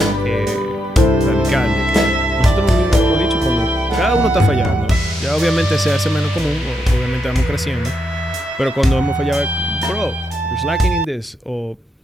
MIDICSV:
0, 0, Header, 1, 8, 480
1, 0, Start_track
1, 0, Tempo, 983607
1, 471, Time_signature, 4, 2, 24, 8
1, 5390, End_track
2, 0, Start_track
2, 0, Title_t, "Violin"
2, 0, Program_c, 0, 40
2, 0, Note_on_c, 0, 74, 82
2, 220, Note_off_c, 0, 74, 0
2, 487, Note_on_c, 0, 72, 83
2, 723, Note_on_c, 0, 76, 99
2, 730, Note_off_c, 0, 72, 0
2, 1199, Note_on_c, 0, 74, 87
2, 1206, Note_off_c, 0, 76, 0
2, 1436, Note_on_c, 0, 79, 93
2, 1444, Note_off_c, 0, 74, 0
2, 1908, Note_off_c, 0, 79, 0
2, 1911, Note_on_c, 0, 78, 99
2, 2371, Note_off_c, 0, 78, 0
2, 2392, Note_on_c, 0, 76, 67
2, 2490, Note_off_c, 0, 76, 0
2, 2634, Note_on_c, 0, 74, 81
2, 3118, Note_on_c, 0, 71, 79
2, 3125, Note_off_c, 0, 74, 0
2, 3835, Note_on_c, 0, 76, 77
2, 3842, Note_off_c, 0, 71, 0
2, 4311, Note_on_c, 0, 78, 80
2, 4319, Note_off_c, 0, 76, 0
2, 4549, Note_off_c, 0, 78, 0
2, 4552, Note_on_c, 0, 79, 88
2, 5012, Note_off_c, 0, 79, 0
2, 5038, Note_on_c, 0, 81, 96
2, 5390, Note_off_c, 0, 81, 0
2, 5390, End_track
3, 0, Start_track
3, 0, Title_t, "Analog synth pad"
3, 0, Program_c, 1, 89
3, 0, Note_on_c, 1, 67, 73
3, 0, Note_on_c, 1, 71, 62
3, 0, Note_on_c, 1, 74, 69
3, 0, Note_on_c, 1, 83, 85
3, 452, Note_off_c, 1, 83, 0
3, 453, Note_off_c, 1, 71, 0
3, 454, Note_off_c, 1, 74, 0
3, 468, Note_on_c, 1, 72, 67
3, 468, Note_on_c, 1, 76, 71
3, 470, Note_on_c, 1, 81, 85
3, 1421, Note_off_c, 1, 81, 0
3, 1431, Note_on_c, 1, 83, 88
3, 2370, Note_off_c, 1, 72, 0
3, 2370, Note_off_c, 1, 76, 0
3, 2373, Note_off_c, 1, 67, 0
3, 2381, Note_off_c, 1, 83, 0
3, 5390, End_track
4, 0, Start_track
4, 0, Title_t, "Grand piano"
4, 0, Program_c, 2, 0
4, 0, Control_c, 2, 64, 127
4, 0, Note_on_c, 2, 62, 74
4, 0, Note_on_c, 2, 67, 69
4, 0, Note_on_c, 2, 71, 81
4, 422, Note_off_c, 2, 62, 0
4, 423, Note_off_c, 2, 67, 0
4, 424, Note_off_c, 2, 71, 0
4, 469, Note_on_c, 2, 64, 70
4, 472, Note_on_c, 2, 43, 59
4, 472, Note_on_c, 2, 69, 61
4, 475, Note_on_c, 2, 72, 68
4, 477, Control_c, 2, 64, 0
4, 573, Control_c, 2, 64, 127
4, 1172, Note_off_c, 2, 43, 0
4, 1382, Note_off_c, 2, 64, 0
4, 1383, Note_off_c, 2, 69, 0
4, 1385, Note_off_c, 2, 72, 0
4, 1428, Note_on_c, 2, 64, 67
4, 1432, Note_on_c, 2, 69, 64
4, 1434, Note_on_c, 2, 74, 68
4, 2341, Note_off_c, 2, 64, 0
4, 2343, Note_off_c, 2, 69, 0
4, 2344, Note_off_c, 2, 74, 0
4, 2398, Control_c, 2, 64, 0
4, 5390, End_track
5, 0, Start_track
5, 0, Title_t, "Steel-string acoustic guitar"
5, 0, Program_c, 3, 25
5, 0, Note_on_c, 3, 43, 75
5, 0, Note_on_c, 3, 55, 66
5, 0, Note_on_c, 3, 59, 60
5, 0, Note_on_c, 3, 62, 60
5, 0, Note_on_c, 3, 67, 70
5, 223, Note_off_c, 3, 59, 0
5, 229, Note_on_c, 3, 59, 58
5, 469, Note_off_c, 3, 43, 0
5, 469, Note_on_c, 3, 48, 69
5, 470, Note_off_c, 3, 67, 0
5, 472, Note_on_c, 3, 69, 59
5, 518, Note_off_c, 3, 59, 0
5, 520, Note_off_c, 3, 62, 0
5, 708, Note_off_c, 3, 55, 0
5, 708, Note_on_c, 3, 55, 56
5, 946, Note_on_c, 3, 64, 55
5, 1183, Note_off_c, 3, 69, 0
5, 1185, Note_on_c, 3, 67, 54
5, 1305, Note_off_c, 3, 67, 0
5, 1305, Note_on_c, 3, 69, 46
5, 1423, Note_on_c, 3, 52, 68
5, 1663, Note_off_c, 3, 64, 0
5, 1665, Note_on_c, 3, 64, 56
5, 1900, Note_off_c, 3, 69, 0
5, 1906, Note_on_c, 3, 69, 65
5, 2144, Note_off_c, 3, 55, 0
5, 2145, Note_on_c, 3, 55, 52
5, 2390, Note_off_c, 3, 48, 0
5, 2436, Note_off_c, 3, 69, 0
5, 2680, Note_off_c, 3, 52, 0
5, 2680, Note_off_c, 3, 55, 0
5, 2680, Note_off_c, 3, 64, 0
5, 5390, End_track
6, 0, Start_track
6, 0, Title_t, "Fingered electric bass"
6, 0, Program_c, 4, 33
6, 0, Note_on_c, 4, 31, 108
6, 211, Note_off_c, 4, 31, 0
6, 470, Note_on_c, 4, 36, 96
6, 1651, Note_off_c, 4, 36, 0
6, 1667, Note_on_c, 4, 36, 96
6, 2129, Note_off_c, 4, 36, 0
6, 2146, Note_on_c, 4, 38, 74
6, 2372, Note_off_c, 4, 38, 0
6, 2388, Note_on_c, 4, 40, 85
6, 2749, Note_off_c, 4, 40, 0
6, 2749, Note_on_c, 4, 43, 67
6, 3090, Note_off_c, 4, 43, 0
6, 3109, Note_on_c, 4, 35, 62
6, 3570, Note_off_c, 4, 35, 0
6, 3592, Note_on_c, 4, 40, 78
6, 4052, Note_off_c, 4, 40, 0
6, 4311, Note_on_c, 4, 40, 79
6, 5390, Note_off_c, 4, 40, 0
6, 5390, End_track
7, 0, Start_track
7, 0, Title_t, "Downlifter"
7, 0, Program_c, 5, 103
7, 2390, Note_on_c, 5, 60, 55
7, 5390, Note_off_c, 5, 60, 0
7, 5390, End_track
8, 0, Start_track
8, 0, Title_t, "Drums"
8, 229, Note_on_c, 9, 42, 77
8, 278, Note_off_c, 9, 42, 0
8, 468, Note_on_c, 9, 42, 93
8, 469, Note_on_c, 9, 36, 101
8, 517, Note_off_c, 9, 42, 0
8, 518, Note_off_c, 9, 36, 0
8, 589, Note_on_c, 9, 42, 42
8, 638, Note_off_c, 9, 42, 0
8, 706, Note_on_c, 9, 42, 76
8, 755, Note_off_c, 9, 42, 0
8, 949, Note_on_c, 9, 42, 73
8, 956, Note_on_c, 9, 38, 102
8, 997, Note_off_c, 9, 42, 0
8, 1005, Note_off_c, 9, 38, 0
8, 1190, Note_on_c, 9, 36, 80
8, 1190, Note_on_c, 9, 42, 52
8, 1239, Note_off_c, 9, 36, 0
8, 1239, Note_off_c, 9, 42, 0
8, 1311, Note_on_c, 9, 36, 73
8, 1315, Note_on_c, 9, 38, 29
8, 1360, Note_off_c, 9, 36, 0
8, 1364, Note_off_c, 9, 38, 0
8, 1428, Note_on_c, 9, 42, 88
8, 1429, Note_on_c, 9, 36, 81
8, 1476, Note_off_c, 9, 42, 0
8, 1478, Note_off_c, 9, 36, 0
8, 1667, Note_on_c, 9, 42, 52
8, 1716, Note_off_c, 9, 42, 0
8, 1913, Note_on_c, 9, 38, 46
8, 1962, Note_off_c, 9, 38, 0
8, 2028, Note_on_c, 9, 48, 64
8, 2077, Note_off_c, 9, 48, 0
8, 2148, Note_on_c, 9, 45, 89
8, 2196, Note_off_c, 9, 45, 0
8, 2269, Note_on_c, 9, 43, 87
8, 2318, Note_off_c, 9, 43, 0
8, 2387, Note_on_c, 9, 49, 62
8, 2388, Note_on_c, 9, 36, 75
8, 2436, Note_off_c, 9, 49, 0
8, 2437, Note_off_c, 9, 36, 0
8, 2627, Note_on_c, 9, 42, 59
8, 2676, Note_off_c, 9, 42, 0
8, 2869, Note_on_c, 9, 42, 55
8, 2918, Note_off_c, 9, 42, 0
8, 3113, Note_on_c, 9, 42, 46
8, 3161, Note_off_c, 9, 42, 0
8, 3350, Note_on_c, 9, 36, 65
8, 3351, Note_on_c, 9, 42, 68
8, 3399, Note_off_c, 9, 36, 0
8, 3399, Note_off_c, 9, 42, 0
8, 3590, Note_on_c, 9, 36, 57
8, 3590, Note_on_c, 9, 42, 46
8, 3639, Note_off_c, 9, 36, 0
8, 3639, Note_off_c, 9, 42, 0
8, 3831, Note_on_c, 9, 42, 60
8, 3880, Note_off_c, 9, 42, 0
8, 4070, Note_on_c, 9, 42, 59
8, 4119, Note_off_c, 9, 42, 0
8, 4311, Note_on_c, 9, 36, 86
8, 4311, Note_on_c, 9, 42, 64
8, 4360, Note_off_c, 9, 36, 0
8, 4360, Note_off_c, 9, 42, 0
8, 4551, Note_on_c, 9, 42, 63
8, 4599, Note_off_c, 9, 42, 0
8, 4790, Note_on_c, 9, 42, 57
8, 4797, Note_on_c, 9, 37, 81
8, 4838, Note_off_c, 9, 42, 0
8, 4846, Note_off_c, 9, 37, 0
8, 5033, Note_on_c, 9, 42, 49
8, 5082, Note_off_c, 9, 42, 0
8, 5270, Note_on_c, 9, 36, 66
8, 5270, Note_on_c, 9, 42, 66
8, 5319, Note_off_c, 9, 36, 0
8, 5319, Note_off_c, 9, 42, 0
8, 5390, End_track
0, 0, End_of_file